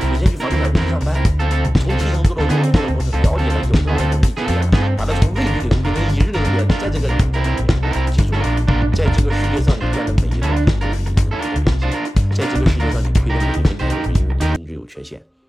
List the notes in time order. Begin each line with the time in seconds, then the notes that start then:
0.00 C2 C4 E4 A#4, closed hi-hat
0.15 muted clean electric guitar stroke, closed hi-hat
0.26 muted clean electric guitar stroke, kick, closed hi-hat
0.40 C4 E4 A#4, snare
0.51 D2 C4 E4 A#4, closed hi-hat
0.65 muted clean electric guitar stroke, closed hi-hat
0.75 E2 C4 E4 A#4, kick, snare
0.91 muted clean electric guitar stroke
1.01 C#2, muted clean electric guitar stroke, open hi-hat
1.14 C4 E4 A#4, closed hi-hat
1.25 D2, muted clean electric guitar stroke, kick, closed hi-hat
1.39 C4 F4 A4, closed hi-hat
1.51 C4 F4 A4, closed hi-hat
1.64 C2, muted clean electric guitar stroke, closed hi-hat
1.75 C2, muted clean electric guitar stroke, kick, snare
1.89 C4 F4 A4, closed hi-hat
1.99 D2 C4 F4 A4, closed hi-hat
2.13 muted clean electric guitar stroke, closed hi-hat
2.25 muted clean electric guitar stroke, kick, closed hi-hat
2.38 D2 C4 F4 A4, snare
2.49 D3 C4 F4 A4, closed hi-hat
2.63 muted clean electric guitar stroke, closed hi-hat
2.74 C4 F4 A4, kick, snare
2.88 D2, muted clean electric guitar stroke, closed hi-hat
3.00 C2, muted clean electric guitar stroke, open hi-hat
3.13 C#2 C4 F4 A4, closed hi-hat
3.24 D2, muted clean electric guitar stroke, kick, closed hi-hat
3.38 C4 F4 A4, closed hi-hat
3.48 C4 F4 A4, closed hi-hat
3.62 C2, muted clean electric guitar stroke, closed hi-hat
3.74 D2, muted clean electric guitar stroke, kick, snare
3.88 C4 F4 A4
3.98 D2 C4 F4 A4, closed hi-hat
4.12 muted clean electric guitar stroke, closed hi-hat
4.23 muted clean electric guitar stroke, kick, closed hi-hat
4.37 C4 F4 A4, snare
4.48 F2 C4 F4 A4, closed hi-hat
4.62 muted clean electric guitar stroke, closed hi-hat
4.72 G2 C4 F4 A4, kick, snare
4.87 muted clean electric guitar stroke
4.98 F#1, muted clean electric guitar stroke, open hi-hat
5.11 C4 F4 A4, closed hi-hat
5.22 G1, muted clean electric guitar stroke, kick, closed hi-hat
5.36 D4 F4 A#4, closed hi-hat
5.46 D4 F4 A#4, closed hi-hat
5.60 F1, muted clean electric guitar stroke, closed hi-hat
5.71 F1, muted clean electric guitar stroke, kick, snare
5.85 D4 F4 A#4, closed hi-hat
5.96 G1 D4 F4 A#4, closed hi-hat
6.09 muted clean electric guitar stroke, closed hi-hat
6.20 muted clean electric guitar stroke, kick, closed hi-hat
6.33 G1 D4 F4 A#4, snare, closed hi-hat
6.44 G2 D4 F4 A#4, closed hi-hat
6.59 muted clean electric guitar stroke, closed hi-hat
6.69 D4 F4 A#4, kick, snare
6.83 G1, muted clean electric guitar stroke, closed hi-hat
6.95 A#1, muted clean electric guitar stroke, open hi-hat
7.09 B1 D4 F4 A#4, closed hi-hat
7.19 C2, muted clean electric guitar stroke, kick, closed hi-hat
7.34 C4 E4 A#4, closed hi-hat
7.44 C4 E4 A#4, closed hi-hat
7.58 A#1, muted clean electric guitar stroke, closed hi-hat
7.69 C2, muted clean electric guitar stroke, kick, snare
7.83 C4 E4 A#4
7.93 C2 C4 E4 A#4, closed hi-hat
8.07 muted clean electric guitar stroke, closed hi-hat
8.18 G1, muted clean electric guitar stroke, kick, closed hi-hat
8.33 D4 F4 A#4, snare
8.44 A#1 D4 F4 A#4, closed hi-hat
8.57 muted clean electric guitar stroke, closed hi-hat
8.68 A#1 D4 F4 A#4, kick, high tom
8.82 muted clean electric guitar stroke, mid tom
8.92 F#1, muted clean electric guitar stroke, mid tom
9.06 D4 F4 A#4, floor tom
9.17 G1, muted clean electric guitar stroke, kick, closed hi-hat
9.30 D4 F4 A#4
9.42 D4 F4 A#4, closed hi-hat
9.56 C2, muted clean electric guitar stroke, closed hi-hat
9.67 muted clean electric guitar stroke, kick, snare
9.81 A#1 D4 F4 C5
9.92 D4 F4 A#4, closed hi-hat
10.06 G1, muted clean electric guitar stroke, closed hi-hat
10.18 A#1, kick, closed hi-hat
10.31 muted clean electric guitar stroke, snare, closed hi-hat
10.42 D2 D4 F4 A#4, closed hi-hat
10.56 muted clean electric guitar stroke, closed hi-hat
10.67 G1, muted clean electric guitar stroke, kick, snare
10.81 D4 F4 A#4, closed hi-hat
10.92 F#1, muted clean electric guitar stroke, open hi-hat
11.06 muted clean electric guitar stroke, closed hi-hat
11.17 G1, muted clean electric guitar stroke, kick, closed hi-hat
11.31 D4 F4 A#4
11.42 D4 F4 A#4, closed hi-hat
11.56 D2, muted clean electric guitar stroke, closed hi-hat
11.67 C2, muted clean electric guitar stroke, kick, snare
11.82 D4 F4 C5
11.92 D4 F4 A#4, closed hi-hat
12.05 muted clean electric guitar stroke, closed hi-hat
12.16 G2, kick, closed hi-hat
12.31 muted clean electric guitar stroke, snare
12.41 D4 F4 A#4, closed hi-hat
12.55 C2, muted clean electric guitar stroke, closed hi-hat
12.66 D2, muted clean electric guitar stroke, kick, snare
12.80 D4 F4 A#4, closed hi-hat
12.91 B1, muted clean electric guitar stroke, open hi-hat
13.05 muted clean electric guitar stroke, closed hi-hat
13.15 C2, muted clean electric guitar stroke, kick, closed hi-hat
13.30 D#4 G4 A#4
13.40 D#4 G4 A#4, closed hi-hat
13.54 D2, muted clean electric guitar stroke, closed hi-hat
13.65 muted clean electric guitar stroke, kick, snare
13.79 C2 D#4 G4 C5, closed hi-hat
13.90 D#4 G4 A#4, closed hi-hat
14.04 A#1, muted clean electric guitar stroke, closed hi-hat
14.15 C2, kick, closed hi-hat
14.30 muted clean electric guitar stroke
14.40 D#2 D#4 G4 A#4, closed hi-hat